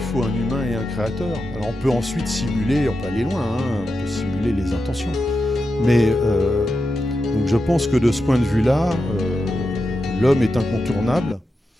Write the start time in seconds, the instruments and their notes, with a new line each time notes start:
Already playing: analog synth bass F#1, twelve-string acoustic guitar F#2 C#4
0.23 twelve-string acoustic guitar A3
0.50 twelve-string acoustic guitar F#4
0.78 analog synth bass F#1, twelve-string acoustic guitar C#4
1.06 twelve-string acoustic guitar F#4
1.35 twelve-string acoustic guitar A3
1.62 twelve-string acoustic guitar C#4
1.91 twelve-string acoustic guitar A3
2.19 analog synth bass F#1, twelve-string acoustic guitar F#2
2.47 twelve-string acoustic guitar A3
2.75 twelve-string acoustic guitar F#4
3.03 analog synth bass F#1, twelve-string acoustic guitar C#4
3.30 twelve-string acoustic guitar F#4
3.58 twelve-string acoustic guitar A3
3.87 twelve-string acoustic guitar C#4
4.15 twelve-string acoustic guitar A3
4.43 analog synth bass C#2, twelve-string acoustic guitar C#3
4.71 twelve-string acoustic guitar B3
4.99 twelve-string acoustic guitar F#4
5.14 twelve-string acoustic guitar G#4
5.27 analog synth bass C#2, twelve-string acoustic guitar C#4
5.56 twelve-string acoustic guitar G#4
5.84 twelve-string acoustic guitar B3
6.11 twelve-string acoustic guitar C#4
6.40 twelve-string acoustic guitar B3
6.67 analog synth bass C#2, twelve-string acoustic guitar C#3
6.96 twelve-string acoustic guitar B3
7.24 twelve-string acoustic guitar G#4
7.51 analog synth bass C#2, twelve-string acoustic guitar C#4
7.80 twelve-string acoustic guitar G#4
8.07 twelve-string acoustic guitar B3
8.35 twelve-string acoustic guitar C#4
8.64 twelve-string acoustic guitar B3
8.91 analog synth bass F#1, twelve-string acoustic guitar F#2
9.19 twelve-string acoustic guitar A3
9.47 twelve-string acoustic guitar F#4
9.75 analog synth bass F#1, twelve-string acoustic guitar C#4
10.04 twelve-string acoustic guitar F#4
10.32 twelve-string acoustic guitar A3
10.60 twelve-string acoustic guitar C#4
10.88 twelve-string acoustic guitar A3
11.15 analog synth bass F#1, twelve-string acoustic guitar F#2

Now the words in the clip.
faut un humain et un créateur. Alors on peut ensuite simuler, on peut aller loin, hein, on peut simuler les intentions. Mais euh, donc je pense que de ce point de vue-là, euh, l'homme est incontournable.